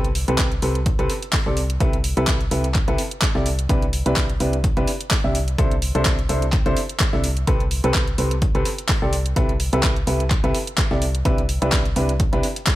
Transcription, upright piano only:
0.28 0.48 C3 medium
0.28 0.48 C4 medium
0.28 0.48 G4 medium
0.28 0.48 A4 medium
0.28 0.48 B4 medium
0.62 0.76 C3 medium
0.62 0.76 C4 medium
0.62 0.76 G4 medium
0.62 0.76 A4 medium
0.62 0.76 B4 medium
0.99 1.11 C3 medium
0.99 1.11 C4 medium
0.99 1.11 G4 medium
0.99 1.11 A4 medium
0.99 1.11 B4 loud
1.46 1.58 C3 medium
1.46 1.58 C4 medium
1.46 1.58 G4 medium
1.46 1.58 A4 medium
1.46 1.58 D5 medium
1.80 1.94 C3 medium
1.80 1.94 E4 medium
1.80 1.94 G4 medium
1.80 1.94 A4 medium
1.80 1.94 B4 medium
2.17 2.37 C3 medium
2.17 2.37 E4 medium
2.17 2.37 G4 medium
2.17 2.37 A4 medium
2.17 2.37 B4 medium
2.51 2.65 C3 medium
2.51 2.65 E4 medium
2.51 2.65 G4 medium
2.51 2.65 A4 medium
2.51 2.65 B4 medium
2.88 3.00 C3 medium
2.88 3.00 E4 medium
2.88 3.00 G4 medium
2.88 3.00 A4 medium
2.88 3.00 B4 loud
3.35 3.47 C3 medium
3.35 3.47 E4 medium
3.35 3.47 G4 medium
3.35 3.47 A4 medium
3.35 3.47 D5 medium
3.69 3.83 C3 medium
3.69 3.83 D4 medium
3.69 3.83 E4 medium
3.69 3.83 G4 medium
3.69 3.83 B4 loud
4.06 4.26 C3 medium
4.06 4.26 D4 medium
4.06 4.26 E4 medium
4.06 4.26 G4 medium
4.06 4.26 B4 medium
4.40 4.54 C3 medium
4.40 4.54 D4 medium
4.40 4.54 E4 medium
4.40 4.54 G4 medium
4.40 4.54 B4 medium
4.77 4.89 C3 medium
4.77 4.89 D4 medium
4.77 4.89 E4 medium
4.77 4.89 G4 medium
4.77 4.89 B4 loud
5.24 5.36 C3 medium
5.24 5.36 D4 medium
5.24 5.36 E4 medium
5.24 5.36 G4 medium
5.24 5.36 E5 medium
5.58 5.72 C3 medium
5.58 5.72 D4 medium
5.58 5.72 E4 medium
5.58 5.72 A4 medium
5.58 5.72 C5 loud
5.95 6.15 C3 medium
5.95 6.15 D4 medium
5.95 6.15 E4 medium
5.95 6.15 A4 medium
5.95 6.15 C5 medium
6.29 6.43 C3 medium
6.29 6.43 D4 medium
6.29 6.43 E4 medium
6.29 6.43 A4 medium
6.29 6.43 C5 medium
6.66 6.78 C3 medium
6.66 6.78 D4 medium
6.66 6.78 E4 medium
6.66 6.78 A4 medium
6.66 6.78 C5 loud
7.13 7.25 C3 medium
7.13 7.25 D4 medium
7.13 7.25 E4 medium
7.13 7.25 A4 medium
7.13 7.25 E5 medium
7.47 7.61 C3 medium
7.47 7.61 C4 medium
7.47 7.61 G4 medium
7.47 7.61 A4 medium
7.47 7.61 B4 loud
7.84 8.04 C3 medium
7.84 8.04 C4 medium
7.84 8.04 G4 medium
7.84 8.04 A4 medium
7.84 8.04 B4 medium
8.18 8.32 C3 medium
8.18 8.32 C4 medium
8.18 8.32 G4 medium
8.18 8.32 A4 medium
8.18 8.32 B4 medium
8.55 8.67 C3 medium
8.55 8.67 C4 medium
8.55 8.67 G4 medium
8.55 8.67 A4 medium
8.55 8.67 B4 loud
9.02 9.14 C3 medium
9.02 9.14 C4 medium
9.02 9.14 G4 medium
9.02 9.14 A4 medium
9.02 9.14 D5 medium
9.36 9.50 C3 medium
9.36 9.50 E4 medium
9.36 9.50 G4 medium
9.36 9.50 A4 medium
9.36 9.50 B4 loud
9.73 9.93 C3 medium
9.73 9.93 E4 medium
9.73 9.93 G4 medium
9.73 9.93 A4 medium
9.73 9.93 B4 medium
10.07 10.21 C3 medium
10.07 10.21 E4 medium
10.07 10.21 G4 medium
10.07 10.21 A4 medium
10.07 10.21 B4 medium
10.44 10.56 C3 medium
10.44 10.56 E4 medium
10.44 10.56 G4 medium
10.44 10.56 A4 medium
10.44 10.56 B4 loud
10.91 11.03 C3 medium
10.91 11.03 E4 medium
10.91 11.03 G4 medium
10.91 11.03 A4 medium
10.91 11.03 D5 medium
11.25 11.39 C3 medium
11.25 11.39 D4 medium
11.25 11.39 E4 medium
11.25 11.39 G4 medium
11.25 11.39 B4 loud
11.62 11.82 C3 medium
11.62 11.82 D4 medium
11.62 11.82 E4 medium
11.62 11.82 G4 medium
11.62 11.82 B4 medium
11.96 12.10 C3 medium
11.96 12.10 D4 medium
11.96 12.10 E4 medium
11.96 12.10 G4 medium
11.96 12.10 B4 medium
12.33 12.45 C3 medium
12.33 12.45 D4 medium
12.33 12.45 E4 medium
12.33 12.45 G4 medium
12.33 12.45 B4 loud

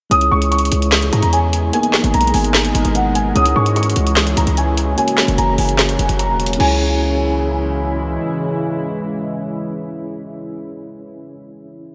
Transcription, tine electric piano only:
0.10 1.69 G#3 medium
0.10 1.70 C#4 medium
0.10 1.70 E4 medium
0.10 1.71 G#4 medium
0.10 1.71 C#5 medium
1.72 3.32 A#3 medium
1.72 3.32 B3 medium
1.72 3.32 D#4 medium
1.72 3.33 G#4 medium
1.72 3.33 A#4 medium
3.34 4.94 G#3 medium
3.34 4.94 C#4 medium
3.34 4.95 E4 medium
3.34 4.95 G#4 medium
3.34 4.95 C#5 medium
4.96 6.56 A#3 medium
4.96 6.56 C#4 medium
4.96 6.57 F#4 medium
4.96 6.57 A#4 medium
4.96 6.57 C#5 medium
6.57 11.24 C#4 medium
6.57 11.26 E4 medium
6.57 11.28 G#4 medium
6.63 11.29 C#5 loud

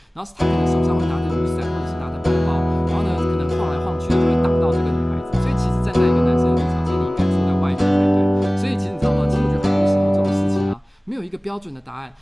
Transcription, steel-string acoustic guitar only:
0.39 1.01 E2 medium
0.39 1.02 B2 medium
0.39 0.99 F#3 medium
0.39 1.00 G#3 medium
0.39 1.02 B3 medium
0.39 1.02 E4 medium
0.99 1.31 F#3 medium
0.99 1.31 G#3 medium
0.99 1.30 B3 medium
0.99 1.28 E4 medium
1.29 1.60 F#3 soft
1.29 1.61 G#3 soft
1.29 1.62 B3 soft
1.29 1.62 E4 medium
1.61 2.25 F#3 medium
1.61 2.25 G#3 medium
1.61 2.25 B3 medium
1.61 2.26 E4 medium
2.24 2.86 E2 medium
2.24 2.87 B2 medium
2.24 2.86 F#3 medium
2.24 2.87 G#3 medium
2.24 2.87 B3 medium
2.24 2.87 E4 medium
2.87 3.18 F#3 medium
2.87 3.18 G#3 medium
2.87 3.17 B3 medium
2.87 3.17 E4 medium
3.18 3.48 F#3 soft
3.18 3.49 G#3 soft
3.18 3.49 B3 medium
3.18 3.48 E4 soft
3.49 4.10 F#3 medium
3.49 4.10 G#3 medium
3.49 4.11 B3 medium
3.49 4.11 E4 medium
4.10 4.72 E2 medium
4.10 4.72 B2 medium
4.10 4.71 F#3 medium
4.10 4.72 G#3 medium
4.10 4.74 B3 medium
4.10 4.72 E4 medium
4.72 5.31 F#3 medium
4.72 5.33 G#3 medium
4.72 5.34 B3 medium
4.72 5.35 E4 medium
5.33 5.93 F#3 medium
5.33 5.94 G#3 medium
5.33 5.95 B3 medium
5.33 5.95 E4 medium
5.93 6.55 E2 medium
5.93 6.56 B2 medium
5.93 6.55 F#3 medium
5.93 6.56 G#3 medium
5.93 6.59 B3 medium
5.93 6.57 E4 medium
6.57 6.87 F#3 medium
6.57 6.87 G#3 medium
6.57 6.86 B3 medium
6.57 6.85 E4 medium
6.86 7.16 F#3 soft
6.86 7.18 G#3 soft
6.86 7.18 B3 soft
6.86 7.17 E4 soft
7.17 7.79 F#3 medium
7.17 7.79 G#3 medium
7.17 7.80 B3 medium
7.17 7.80 E4 medium
7.78 8.40 G2 medium
7.78 8.41 D3 medium
7.78 8.41 G3 medium
7.78 8.41 B3 medium
7.78 8.41 D4 medium
7.78 8.44 G4 medium
8.42 9.02 G3 medium
8.42 9.02 B3 medium
8.42 9.03 D4 medium
8.42 9.05 G4 medium
9.02 9.33 G3 medium
9.02 9.34 B3 medium
9.02 9.33 D4 medium
9.02 9.31 G4 medium
9.32 9.63 G3 soft
9.32 9.63 B3 soft
9.32 9.63 D4 soft
9.32 9.63 G4 medium
9.63 10.25 G2 medium
9.63 10.25 D3 medium
9.63 10.24 G3 medium
9.63 10.24 B3 medium
9.63 10.26 D4 medium
9.63 10.28 G4 medium
10.24 10.56 G3 medium
10.24 10.56 B3 medium
10.24 10.56 D4 medium
10.24 10.55 G4 medium
10.56 10.73 B3 soft
10.56 10.73 D4 soft
10.56 10.73 G4 medium
10.60 10.73 G3 soft

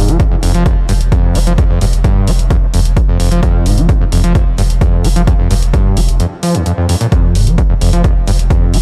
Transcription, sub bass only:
0.08 0.19 F1 medium
0.43 0.54 F1 loud
0.54 0.66 F1 medium
0.89 1.00 F1 loud
1.01 1.12 F1 medium
1.35 1.46 F1 loud
1.47 1.58 F1 medium
1.81 1.93 F1 loud
1.93 2.04 F1 medium
2.28 2.39 F1 loud
2.39 2.50 F1 medium
2.74 2.85 F1 loud
2.85 2.96 F1 medium
3.20 3.31 F1 loud
3.32 3.43 F1 medium
3.66 3.77 F1 loud
3.78 3.89 F1 medium
4.12 4.23 F1 loud
4.24 4.35 F1 medium
4.58 4.69 F1 loud
4.70 4.81 F1 medium
5.04 5.16 F1 loud
5.16 5.27 F1 medium
5.50 5.62 F1 loud
5.62 5.73 F1 medium
5.97 6.08 F1 loud
6.08 6.20 F1 medium
7.35 7.46 F1 loud
7.47 7.58 F1 medium
7.81 7.92 F1 loud
7.93 8.04 F1 medium
8.27 8.38 F1 loud
8.39 8.50 F1 medium
8.73 8.82 F1 loud

